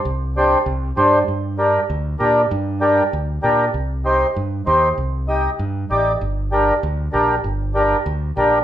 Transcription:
X:1
M:4/4
L:1/8
Q:1/4=195
K:Gm
V:1 name="Accordion"
z2 [DGc] z3 [DGc] z | z2 [DGB] z3 [DGB] z | z2 [DGB] z3 [DGB] z | z2 [EGc] z3 [EGc] z |
z2 [EGe] z3 [EGd] z | z2 [DGB] z3 [DGB] z | z2 [DGB] z3 [DGB] z |]
V:2 name="Fingered electric bass" clef=bass
C,,4 C,,2 G,,2 | G,,4 D,,2 B,,2 | G,,4 D,,2 B,,2 | C,,4 G,,2 E,,2 |
C,,4 G,,2 A,,,2 | G,,,4 D,,2 B,,,2 | G,,,4 D,,2 B,,,2 |]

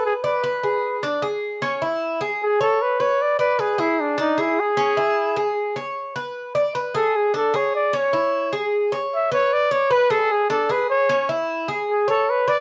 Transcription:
X:1
M:4/4
L:1/8
Q:1/4=152
K:C#phr
V:1 name="Trumpet"
G B4 z3 | z4 G A B c | d B G E D ^D E G- | G4 z4 |
z3 A G A c d | c3 z3 e c | d c B A G A B c- | c z3 G A B d |]
V:2 name="Cuban tres"
B d B G2 D G2 | C E2 G2 c2 B- | B d B G2 D G2 | C E2 G2 c2 B- |
B d B G2 D G2 | C E2 G2 c2 B- | B d B G2 D G2 | C E2 G2 c2 B |]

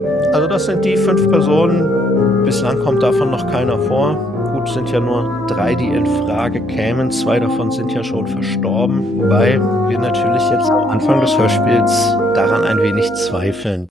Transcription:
X:1
M:3/4
L:1/16
Q:1/4=81
K:Cmix
V:1 name="Alto flute"
d2 c B A2 G2 A2 B2 | _A2 B A G2 F2 A2 ^F2 | F2 E6 D3 z | C8- C2 z2 |
[K:Ab] B A _G2 F4 E C E2 | F4 B6 z2 |]
V:2 name="Harp"
(3[D,,A,CD]2 C2 A,2 (3G,2 A,2 A,,2 (3C,,2 G,2 [C_E]2 | (3B,,,2 _D2 B,2 (3_A,2 B,2 F,,2 (3_A,,,2 A,2 [_E^F]2 | (3B,,,2 D2 C2 (3B,2 C2 F,,2 (3C2 D2 _A,2 | (3C,,2 E2 =B,2 (3A,2 B,2 G,,2 (3B,2 E2 G,2 |
[K:Ab] [A,,,A,,]2 B,2 C2 E2 F2 E2 | [A,,,A,,]2 B,2 C2 E2 F2 E2 |]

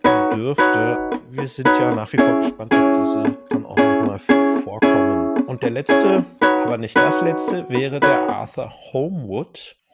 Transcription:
X:1
M:4/4
L:1/8
Q:1/4=113
K:B
V:1 name="Ukulele"
[DFBc] [DB] [DFBc]2 [DB] [DB] [DFBc] [DB] | [CEGc] [CG] [CEGc]2 [CG] [CG] [CEGc] [CG] | [CEGc] [CG] [CEGc]2 [CG] [CG] [CEGc] [CG] | [DFBc] [DB] [DFBc]2 [DB] [DB] [DFBc] [DB] |]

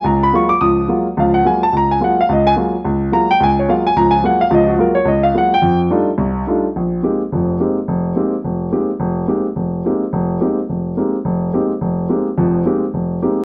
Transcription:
X:1
M:4/4
L:1/8
Q:"Swing" 1/4=214
K:F#
V:1 name="Grand piano"
a b c' =d' ^d'2 z2 | e f g =a ^a g f e | d g z4 a =g | g c e g a g f e |
d F A c d e f =g- | =g z6 z | [K:Cm] z8 | z8 |
z8 | z8 | z8 | z8 |]
V:2 name="Grand piano"
C,,2 [F,G,A,E] z [C,,E,]2 [F,G,A,E] z | [C,,E,]2 [F,G,A,E] z C,,2 [F,G,A,E] z | C,,2 [F,G,A,E] z C,,2 [F,G,A,E] z | C,,2 [F,G,A,E] z [C,,E,]2 [F,G,A,E] z |
[C,,E,]2 [F,G,A,E] z C,,2 [F,G,A,E] z | =F,,2 [=G,=A,=D_E=F] z =C,,2 [G,A,DEF] z | [K:Cm] B,,,2 [A,B,CEG] z [F,,,F,,]2 [A,B,CEG] z | F,,,2 [A,B,CEG] z F,,,2 [A,B,CEG] z |
F,,,2 [A,B,CEG] z F,,,2 [A,B,CEG] z | F,,,2 [A,B,CEG] z F,,,2 [A,B,CEG] z | F,,,2 [A,B,CEG] z F,,,2 [A,B,CEG] z | [F,,,F,,]2 [A,B,CEG] z F,,,2 [A,B,CEG] z |]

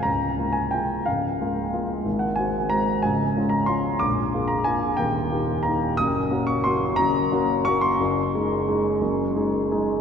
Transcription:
X:1
M:3/4
L:1/8
Q:1/4=180
K:Bbdor
V:1 name="Grand piano"
b3 a g2 | f4- f z | z _g a2 b2 | a3 b c'2 |
=d'3 b a2 | g4 b2 | [K:Ebdor] e'3 d' c'2 | b4 d' c'- |
c'6- | c'3 z3 |]
V:2 name="Grand piano"
[D,,,D,,]2 [A,B,F]2 [A,B,F]2 | [D,,,D,,]2 [A,B,F]2 [A,B,F]2 | [A,,,A,,]2 [A,C_G]2 [A,CG]2 | [D,,,D,,]2 [A,DF]2 [A,DF]2 |
[B,,,,B,,,]2 [B,FA]2 [B,FA]2 | [E,,,E,,]2 [B,EG]2 [B,EG]2 | [K:Ebdor] [G,,,G,,]2 [B,DG]2 [B,DG]2 | [G,,,G,,]2 [B,DG]2 [B,DG]2 |
[G,,,G,,]2 [A,EA]2 [A,EA]2 | [G,,,G,,]2 [A,EA]2 [A,EA]2 |]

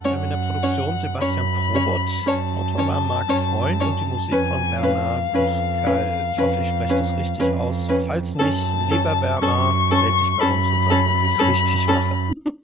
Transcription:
X:1
M:4/4
L:1/8
Q:1/4=59
K:F#m
V:1 name="Violin"
f2 b2 a4 | g ^e6 z | a2 c'2 b4 |]
V:2 name="Violin"
c c c c c c c c | B B B B B B B B | A A A A A A A A |]
V:3 name="Viola"
C C C C C C C C | C C C C C C C C | C C C C C C C C |]
V:4 name="Cello" clef=bass
F,,2 F,,2 F,,2 F,,2 | ^E,,2 E,,2 E,,2 E,,2 | F,,2 F,,2 F,,2 F,,2 |]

